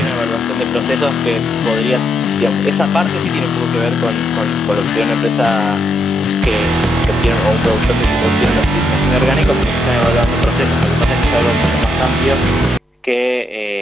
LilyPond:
<<
  \new Staff \with { instrumentName = "Distorted electric guitar" } { \clef bass \time 4/4 \key e \minor \tempo 4 = 150 <e, b, e>2 <e, b, e>2 | <d a d'>4. <g, d g>2 <g, d g>8 | <e, b, e>2 <e, b, e>2 | <d a d'>4. <g, d g>2 <g, d g>8 |
<e, b, e>2 <e, b, e>2 | <d a d'>4. <g, d g>2 <g, d g>8 | <e, b, e>2 <e, b, e>2 | <d a d'>4. <e, b, e>2 <e, b, e>8 | }
  \new Staff \with { instrumentName = "Distorted electric guitar" } { \clef bass \time 4/4 \key e \minor r1 | r1 | r1 | r1 |
<e, b, e>2 <e, b, e>2 | <d a d'>4. <g, d g>2 <g, d g>8 | <e, b, e>2 <e, b, e>2 | <d a d'>4. <e, b, e>2 <e, b, e>8 | }
  \new Staff \with { instrumentName = "Overdriven electric guitar" } { \clef bass \time 4/4 \key e \minor r1 | r1 | r1 | r1 |
<e, b, e>2.~ <e, b, e>8 <e, b, e>8 | <d a d'>4. <g, d g>2~ <g, d g>8 | <e, b, e>2.~ <e, b, e>8 <e, b, e>8 | <d a d'>4. <e, b, e>2~ <e, b, e>8 | }
  \new Staff \with { instrumentName = "Picked electric bass" } { \clef bass \time 4/4 \key e \minor r1 | r1 | r1 | r1 |
e,,8 e,,8 e,,8 e,,8 b,,8 e,8 e,,8 b,,8 | fis,,8 fis,8 fis,,8 g,,8 e,8 g,,8 b,,8 d,8 | e,,8 e,,8 e,,8 e,,8 b,,8 e,8 e,,8 b,,8 | fis,,8 fis,8 dis,8 e,,8 d,8 e,,8 g,,8 b,,8 | }
  \new DrumStaff \with { instrumentName = "Drums" } \drummode { \time 4/4 r4 r4 r4 r4 | r4 r4 r4 r4 | r4 r4 r4 r4 | r4 r4 r4 r4 |
<cymc bd>8 cymc8 <cymc sn>8 <cymc bd>8 <cymc bd>8 cymc8 <cymc sn>8 <cymc bd>8 | <cymc bd>8 cymc8 <cymc sn>8 <cymc bd>8 cymc8 cymc8 <cymc sn>8 <cymc bd>8 | <cymc bd>8 cymc8 <cymc sn>8 <cymc bd>8 <cymc bd>8 cymc8 <cymc sn>8 <cymc bd>8 | <cymc bd>8 cymc8 <cymc sn>8 <cymc bd>8 cymc8 cymc8 sn8 sn8 | }
>>